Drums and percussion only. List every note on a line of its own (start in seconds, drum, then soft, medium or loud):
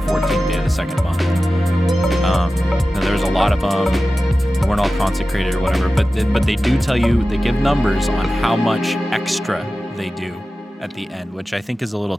0.08 open hi-hat medium
0.23 low woodblock medium
0.23 shaker medium
0.31 snare loud
0.31 shaker medium
0.53 open hi-hat medium
0.67 kick loud
0.67 shaker soft
0.76 shaker medium
0.90 open hi-hat soft
0.97 kick loud
0.97 open hi-hat medium
0.97 low woodblock medium
1.13 shaker medium
1.20 snare loud
1.36 shaker medium
1.43 open hi-hat medium
1.66 shaker medium
1.89 open hi-hat medium
2.04 low woodblock medium
2.04 shaker medium
2.12 snare loud
2.12 shaker medium
2.34 kick loud
2.34 open hi-hat medium
2.34 low woodblock medium
2.50 shaker soft
2.57 open hi-hat soft
2.57 shaker medium
2.72 low woodblock medium
2.80 kick loud
2.80 open hi-hat medium
2.95 shaker medium
3.02 snare loud
3.17 shaker medium
3.25 open hi-hat medium
3.40 low woodblock medium
3.48 kick loud
3.48 shaker medium
3.71 open hi-hat medium
3.86 low woodblock medium
3.86 shaker medium
3.94 snare loud
3.94 shaker medium
4.17 open hi-hat medium
4.31 kick loud
4.31 shaker soft
4.40 shaker medium
4.55 open hi-hat soft
4.62 kick loud
4.62 open hi-hat medium
4.62 low woodblock medium
4.78 shaker medium
4.85 snare loud
5.00 shaker medium
5.07 open hi-hat medium
5.29 shaker medium
5.52 open hi-hat medium
5.67 low woodblock medium
5.67 shaker medium
5.75 snare loud
5.75 shaker medium
5.97 kick loud
5.97 open hi-hat medium
5.97 low woodblock medium
6.13 shaker soft
6.20 open hi-hat soft
6.20 shaker medium
6.35 low woodblock medium
6.43 kick loud
6.43 open hi-hat medium
6.58 shaker medium
6.65 snare loud
6.80 kick medium
6.80 shaker medium
6.88 open hi-hat medium
7.03 low woodblock medium
7.03 shaker soft
7.11 kick loud
8.24 cross-stick medium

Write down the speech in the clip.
14th day of the second month. Um, and there's a lot of them. They weren't all consecrated or whatever, but they, but they do tell you they give numbers on how much extra they do at the end, which I think is a little